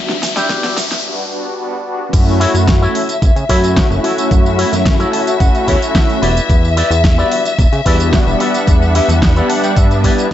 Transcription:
Already playing: analog synth pad G3 B3 D4 F#4, string section E5, riser
0.09 muted clean electric guitar stroke, snare, shaker
0.22 muted clean electric guitar stroke, snare, open hi-hat, tambourine, shaker
0.36 clean electric guitar D4 E4 G4, snare, closed hi-hat, tambourine, shaker
0.49 analog synth pad G3 B3 D4 F#4, kick, snare, closed hi-hat, tambourine, shaker
0.63 snare, closed hi-hat, shaker
0.77 snare, open hi-hat, tambourine, shaker
0.90 snare, closed hi-hat, tambourine, shaker
1.03 analog synth pad G3 B3 D4 F#4
1.31 analog synth pad G3 B3 D4 F#4
1.58 analog synth pad G3 B3 D4 F#4
1.85 analog synth pad G3 B3 D4 F#4
2.12 analog synth bass F#2, analog synth pad A3 C#4 E4 F#4, string section E5, kick, closed hi-hat, crash, tambourine
2.28 tambourine
2.40 clean electric guitar E4 F#4 A4 C#5, open hi-hat
2.54 analog synth bass F#2, closed hi-hat, tambourine
2.67 muted clean electric guitar stroke, kick, snare, closed hi-hat, tambourine
2.81 analog synth pad A3 C#4 E4 F#4, clean electric guitar E4 F#4 A4 C#5, tambourine
2.95 open hi-hat
3.09 closed hi-hat, tambourine
3.22 analog synth bass F#1, kick, closed hi-hat, tambourine
3.36 analog synth bass C#3, closed hi-hat, tambourine
3.49 analog synth bass F#2, analog synth pad A3 C#4 E4 F#4, clean electric guitar E4 F#4 A4 C#5, kick, open hi-hat
3.63 analog synth pad A3 C#4 E4 F#4, closed hi-hat, tambourine
3.77 kick, snare, closed hi-hat, tambourine
3.90 analog synth bass F#1, analog synth pad A3 C#4 E4 F#4, tambourine
4.04 clean electric guitar E4 F#4 A4 C#5, open hi-hat
4.18 closed hi-hat, tambourine
4.31 analog synth bass F#2, kick, closed hi-hat, tambourine
4.46 tambourine
4.58 clean electric guitar E4 F#4 A4 C#5, open hi-hat
4.72 analog synth bass F#2, snare, closed hi-hat, tambourine
4.85 muted clean electric guitar stroke, kick, snare, closed hi-hat, tambourine
4.99 analog synth pad A3 C#4 E4 F#4, clean electric guitar E4 F#4 A4 C#5, closed hi-hat, tambourine
5.13 clean electric guitar A5, open hi-hat
5.27 closed hi-hat, tambourine
5.39 analog synth bass F#1, analog synth pad A3 C#4 E4 F#4, clean electric guitar F#5, kick, closed hi-hat, tambourine
5.55 closed hi-hat, tambourine
5.67 analog synth bass E2, clean electric guitar E4 F#4 A4 C#5 E5, kick, open hi-hat
5.81 analog synth pad A3 C#4 E4 F#4, closed hi-hat, tambourine
5.95 clean electric guitar E5, kick, snare, closed hi-hat, tambourine
6.10 closed hi-hat, tambourine
6.22 analog synth bass E1, clean electric guitar E4 G4 B4 D5, open hi-hat
6.37 closed hi-hat, tambourine
6.49 analog synth bass E2, kick, closed hi-hat, tambourine
6.65 tambourine
6.77 clean electric guitar E4 G4 B4 D5, open hi-hat
6.90 analog synth bass E2, closed hi-hat, tambourine
7.04 muted clean electric guitar stroke, kick, snare, closed hi-hat, tambourine
7.17 analog synth pad G3 B3 D4 F#4, clean electric guitar E4 G4 B4 D5, tambourine
7.32 open hi-hat
7.45 closed hi-hat, tambourine
7.59 analog synth bass E1, kick, closed hi-hat, tambourine
7.72 analog synth bass C#3, closed hi-hat, tambourine
7.85 analog synth bass E2, analog synth pad G3 B3 D4 F#4, clean electric guitar E4 G4 B4 D5, kick, open hi-hat
8.00 analog synth pad G3 B3 D4 F#4, closed hi-hat, tambourine
8.13 kick, snare, closed hi-hat, tambourine
8.26 analog synth bass E1, analog synth pad G3 B3 D4 F#5, tambourine
8.40 clean electric guitar E4 G4 B4 D5, open hi-hat
8.54 closed hi-hat, tambourine
8.67 analog synth bass E2, kick, closed hi-hat, tambourine
8.82 tambourine
8.95 clean electric guitar E4 G4 B4 E5, open hi-hat
9.09 analog synth bass E2, snare, closed hi-hat, tambourine
9.22 muted clean electric guitar stroke, kick, snare, closed hi-hat, tambourine
9.35 analog synth pad G3 B3 D4 F#5, clean electric guitar E4 G4 B4 D5, closed hi-hat, tambourine
9.50 clean electric guitar A5, open hi-hat
9.64 clean electric guitar G5, closed hi-hat, tambourine
9.76 analog synth bass G2, analog synth pad G3 B3 D4, clean electric guitar E5, kick, closed hi-hat, tambourine
9.91 closed hi-hat, tambourine
10.04 clean electric guitar E4 G4 B4 D5, kick, open hi-hat
10.17 analog synth pad G3 B3 D4, closed hi-hat, tambourine

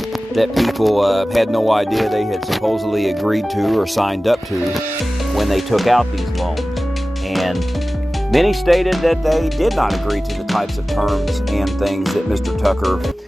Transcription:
Already playing: grand piano A3 A4, downlifter
0.29 grand piano B3 B4
0.50 grand piano C#4 C#5
1.08 grand piano B3 B4
1.47 grand piano D4 D5
1.87 grand piano G4 G5
2.06 grand piano F#4 F#5
2.65 grand piano E4 E5
3.04 grand piano D4 D5
3.43 grand piano G4 G5
3.63 grand piano E4 E5
4.22 reverse cymbal
4.61 grand piano D4 D5
5.00 808-style bass B1, grand piano B3 B4, closed hi-hat, crash, downlifter
5.20 grand piano C#4 C#5, closed hi-hat
5.39 closed hi-hat
5.59 closed hi-hat
5.78 grand piano B3 B4, snare, clap, closed hi-hat
5.98 808-style bass B1
6.18 grand piano A3 A4, closed hi-hat
6.28 808-style bass B1
6.38 closed hi-hat
6.47 808-style bass C#2
6.57 grand piano B3 B4, closed hi-hat
6.62 808-style bass B1
6.77 808-style bass B1, grand piano C#4 C#5, closed hi-hat
6.96 closed hi-hat
7.16 open hi-hat
7.35 grand piano B3 B4, snare, clap, closed hi-hat
7.55 808-style bass B1, closed hi-hat
7.62 closed hi-hat
7.68 closed hi-hat
7.75 808-style bass B1, grand piano D4 D5, closed hi-hat
7.81 closed hi-hat
7.88 closed hi-hat
7.94 808-style bass B1
8.14 808-style bass G1, grand piano G4 G5, closed hi-hat
8.33 grand piano F#4 F#5, closed hi-hat
8.53 closed hi-hat
8.73 closed hi-hat
8.92 grand piano E4 E5, snare, clap, closed hi-hat
9.12 808-style bass G1
9.31 grand piano D4 D5, closed hi-hat
9.41 808-style bass G1
9.51 closed hi-hat
9.71 grand piano G4 G5, closed hi-hat
9.90 808-style bass G1, grand piano E4 E5, snare, clap, closed hi-hat
10.10 closed hi-hat
10.30 closed hi-hat
10.49 snare, clap, closed hi-hat
10.69 808-style bass G1, closed hi-hat
10.88 808-style bass G1, grand piano D4 D5, closed hi-hat
11.08 808-style bass G1, open hi-hat
11.28 808-style bass B1, grand piano B3 B4, closed hi-hat
11.47 grand piano C#4 C#5, closed hi-hat
11.67 closed hi-hat
11.86 closed hi-hat
12.06 grand piano B3 B4, snare, clap, closed hi-hat
12.26 808-style bass B1
12.45 grand piano A3 A4, closed hi-hat
12.55 808-style bass B1
12.65 closed hi-hat
12.75 808-style bass C#2
12.84 grand piano B3 B4, closed hi-hat
12.89 808-style bass B1
13.04 808-style bass B1, grand piano C#4 C#5, closed hi-hat

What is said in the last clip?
that people uh, had no idea they had supposedly agreed to or signed up to when they took out these loans. And many stated that they did not agree to the types of terms and things that Mr. Tucker